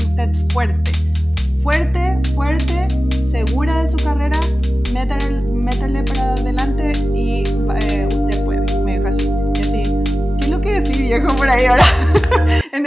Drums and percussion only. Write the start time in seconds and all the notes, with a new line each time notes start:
0.50 closed hi-hat
0.86 closed hi-hat
0.94 closed hi-hat
1.15 closed hi-hat
1.37 closed hi-hat
1.72 closed hi-hat
2.24 closed hi-hat
2.60 closed hi-hat
2.68 closed hi-hat
2.90 closed hi-hat
3.11 closed hi-hat
3.47 closed hi-hat
3.98 closed hi-hat
4.34 closed hi-hat
4.42 closed hi-hat
4.63 closed hi-hat
4.85 closed hi-hat
5.20 closed hi-hat
5.71 closed hi-hat
6.07 closed hi-hat
6.15 closed hi-hat
6.37 closed hi-hat
6.58 closed hi-hat
6.94 closed hi-hat
7.45 closed hi-hat
7.81 closed hi-hat
7.89 closed hi-hat
8.11 closed hi-hat
8.32 closed hi-hat
8.68 closed hi-hat
9.19 closed hi-hat
9.55 closed hi-hat
9.63 closed hi-hat
9.84 closed hi-hat
10.06 closed hi-hat
10.42 closed hi-hat
10.85 closed hi-hat
10.93 closed hi-hat
11.29 closed hi-hat
11.37 closed hi-hat
11.59 closed hi-hat
11.80 kick, closed hi-hat
12.16 kick, closed hi-hat
12.24 finger snap
12.37 claves